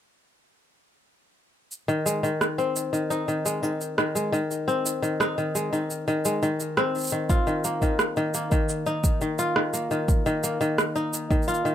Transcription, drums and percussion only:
1.72 cabasa
1.89 cabasa
2.06 cabasa
2.24 cabasa
2.41 cross-stick, cabasa
2.59 cabasa
2.76 cabasa
2.94 cabasa
3.11 cabasa
3.28 cabasa
3.46 cabasa
3.63 cabasa
3.81 cabasa
3.98 cross-stick, cabasa
4.16 cabasa
4.34 cabasa
4.51 cabasa
4.68 cabasa
4.86 cabasa
5.03 cabasa
5.21 cross-stick, cabasa
5.38 cabasa
5.56 cabasa
5.73 cabasa
5.90 cabasa
6.08 cabasa
6.25 cabasa
6.43 cabasa
6.60 cabasa
6.77 cross-stick, cabasa
6.95 cabasa
6.98 cabasa
7.01 cabasa
7.04 cabasa
7.07 cabasa
7.09 cabasa
7.29 kick, cabasa
7.47 cabasa
7.64 cabasa
7.82 kick, cabasa
7.99 cross-stick, cabasa
8.17 cabasa
8.34 cabasa
8.52 kick, cabasa
8.69 cabasa
8.86 cabasa
9.04 kick, cabasa
9.21 cabasa
9.39 cabasa
9.56 cross-stick
9.74 cabasa
9.91 cabasa
10.08 kick, cabasa
10.26 cabasa
10.44 cabasa
10.61 cabasa
10.78 cross-stick, cabasa
10.96 cabasa
11.13 cabasa
11.31 kick, cabasa
11.42 cabasa
11.48 cabasa
11.54 cabasa
11.66 cabasa

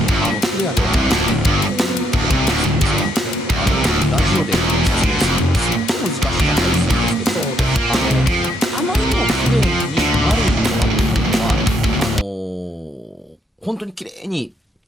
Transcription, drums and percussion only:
0.08 kick, ride
0.25 ride
0.42 snare, ride
0.60 ride
0.77 kick, ride
0.93 kick, ride
1.11 snare, ride
1.28 ride
1.45 kick, ride
1.62 ride
1.79 snare, ride
1.97 ride
2.13 kick, crash
2.31 kick, ride
2.47 snare, ride
2.64 ride
2.81 kick, ride
2.98 ride
3.16 snare, ride
3.33 ride
3.50 kick, ride
3.67 kick, ride
3.84 snare, ride
4.02 ride
4.18 kick, ride
4.35 ride
4.52 snare, ride
4.70 ride
4.87 kick, crash
5.04 kick, ride
5.20 snare, ride
5.38 ride
5.55 kick, ride
5.72 ride
5.88 snare, ride
6.06 ride
6.23 kick, ride
6.40 kick, ride
6.57 snare, ride
6.74 ride
6.90 kick, ride
7.08 ride
7.26 snare, ride
7.43 ride
7.59 kick, crash
7.76 kick, ride
7.93 snare, ride
8.11 ride
8.27 kick, ride
8.44 ride
8.61 snare, ride
8.78 ride
8.95 kick, ride
9.11 kick, ride
9.29 snare, ride
9.46 ride
9.63 kick, ride
9.80 ride
9.98 snare
10.14 floor tom
10.31 kick, crash
10.48 kick
10.65 snare, open hi-hat
10.82 kick
10.99 kick, open hi-hat
11.16 kick
11.33 snare, open hi-hat
11.50 kick
11.67 kick, open hi-hat
11.84 kick
12.01 snare, open hi-hat
12.18 kick

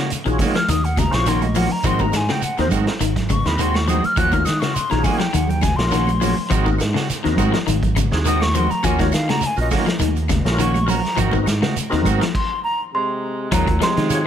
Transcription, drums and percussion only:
0.10 closed hi-hat, shekere
0.25 closed hi-hat, shekere
0.38 kick, open hi-hat, high conga, low conga, claves, shekere
0.55 snare, closed hi-hat, shekere
0.68 snare, closed hi-hat, high conga, shekere
0.84 closed hi-hat, shekere
0.96 kick, snare, closed hi-hat, high conga, claves, shekere
1.12 snare, closed hi-hat, shekere
1.26 snare, closed hi-hat, shekere
1.41 closed hi-hat, high conga, claves, shekere
1.54 open hi-hat, high conga, low conga, shekere
1.70 shekere
1.83 kick, closed hi-hat, claves, shekere
1.99 kick, high conga, shekere
2.13 snare, closed hi-hat, claves, shekere
2.28 snare, high conga, shekere
2.42 closed hi-hat, shekere
2.57 snare, closed hi-hat, shekere
2.71 kick, closed hi-hat, high conga, low conga, claves, shekere
2.87 snare, closed hi-hat, shekere
3.00 closed hi-hat, shekere
3.16 kick, snare, closed hi-hat, low conga, shekere
3.29 kick, closed hi-hat, high conga, claves, shekere
3.45 snare, shekere
3.59 closed hi-hat, shekere
3.74 snare, high conga, claves, shekere
3.88 closed hi-hat, high conga, low conga, shekere
4.03 closed hi-hat, shekere
4.16 kick, closed hi-hat, claves, shekere
4.32 kick, closed hi-hat, high conga, shekere
4.45 snare, closed hi-hat, claves, shekere
4.62 snare, closed hi-hat, shekere
4.76 closed hi-hat, shekere
4.91 snare, closed hi-hat, shekere
5.04 kick, open hi-hat, high conga, low conga, claves, shekere
5.20 snare, closed hi-hat, shekere
5.34 closed hi-hat, shekere
5.48 closed hi-hat, low conga, shekere
5.61 kick, snare, closed hi-hat, high conga, claves, shekere
5.78 snare, closed hi-hat, shekere
5.91 snare, closed hi-hat, shekere
6.07 closed hi-hat, high conga, claves, shekere
6.21 open hi-hat, high conga, low conga, shekere
6.37 shekere
6.50 kick, closed hi-hat, claves, shekere
6.66 kick, high conga, shekere
6.78 snare, closed hi-hat, claves, shekere
6.96 snare, shekere
7.10 snare, closed hi-hat, shekere
7.25 snare, closed hi-hat, shekere
7.38 kick, closed hi-hat, high conga, low conga, claves, shekere
7.53 snare, closed hi-hat, shekere
7.67 closed hi-hat, high conga, shekere
7.83 kick, closed hi-hat, low conga, shekere
7.96 kick, closed hi-hat, high conga, claves, shekere
8.12 snare, shekere
8.25 closed hi-hat, shekere
8.41 snare, high conga, claves, shekere
8.54 closed hi-hat, high conga, low conga, shekere
8.71 closed hi-hat, shekere
8.83 kick, closed hi-hat, claves, shekere
8.99 kick, snare, closed hi-hat, high conga, shekere
9.12 snare, closed hi-hat, claves, shekere
9.28 snare, closed hi-hat, high conga, shekere
9.41 closed hi-hat, shekere
9.57 closed hi-hat, shekere
9.71 kick, snare, open hi-hat, high conga, low conga, claves, shekere
9.86 snare, closed hi-hat, shekere
9.99 closed hi-hat, high conga, shekere
10.16 closed hi-hat, shekere
10.29 kick, snare, closed hi-hat, high conga, claves, shekere
10.45 snare, closed hi-hat, shekere
10.59 closed hi-hat, shekere
10.74 closed hi-hat, high conga, claves, shekere
10.88 open hi-hat, low conga, shekere
11.04 snare, shekere
11.17 kick, closed hi-hat, claves, shekere
11.31 kick, high conga, shekere
11.46 snare, closed hi-hat, claves, shekere
11.62 snare, high conga, shekere
11.76 closed hi-hat, shekere
11.92 snare, closed hi-hat, shekere
12.05 kick, closed hi-hat, high conga, low conga, claves, shekere
12.21 snare, closed hi-hat, shekere
12.35 kick, crash
13.52 kick, closed hi-hat, claves, shekere
13.67 kick, closed hi-hat, high conga
13.81 snare, closed hi-hat, claves, shekere
13.97 snare, closed hi-hat
14.10 closed hi-hat, shekere

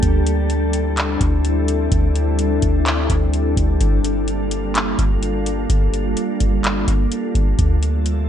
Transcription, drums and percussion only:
0.03 kick, closed hi-hat
0.27 closed hi-hat
0.50 closed hi-hat
0.73 closed hi-hat
0.97 clap, closed hi-hat
1.21 kick, closed hi-hat
1.45 closed hi-hat
1.68 closed hi-hat
1.92 kick, closed hi-hat
2.15 closed hi-hat
2.39 closed hi-hat
2.62 kick, closed hi-hat
2.86 clap, closed hi-hat
3.10 kick, closed hi-hat
3.33 closed hi-hat
3.57 kick, closed hi-hat
3.81 kick, closed hi-hat
4.04 closed hi-hat
4.28 closed hi-hat
4.51 closed hi-hat
4.75 clap, closed hi-hat
4.99 kick, closed hi-hat
5.23 closed hi-hat
5.46 closed hi-hat
5.70 kick, closed hi-hat
5.94 closed hi-hat
6.17 closed hi-hat
6.40 kick, closed hi-hat
6.64 clap, closed hi-hat
6.88 kick, closed hi-hat
7.12 closed hi-hat
7.35 kick, closed hi-hat
7.59 kick, closed hi-hat
7.83 closed hi-hat
8.06 closed hi-hat

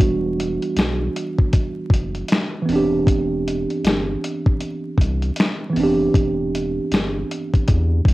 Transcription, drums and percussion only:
0.01 closed hi-hat
0.40 closed hi-hat
0.62 closed hi-hat
0.77 finger snap, snare, closed hi-hat
1.16 closed hi-hat
1.39 kick
1.53 kick, closed hi-hat
1.90 kick, closed hi-hat
2.15 closed hi-hat
2.28 snare, closed hi-hat
2.33 finger snap
2.69 open hi-hat
3.07 kick, closed hi-hat
3.48 closed hi-hat
3.70 closed hi-hat
3.84 finger snap, snare, closed hi-hat
4.24 closed hi-hat
4.46 kick
4.61 closed hi-hat
4.98 kick, closed hi-hat
5.22 closed hi-hat
5.36 snare, closed hi-hat
5.41 finger snap
5.76 open hi-hat
6.14 kick, closed hi-hat
6.55 closed hi-hat
6.92 finger snap, snare, closed hi-hat
7.31 closed hi-hat
7.54 kick, closed hi-hat
7.68 kick, closed hi-hat
8.05 kick, closed hi-hat

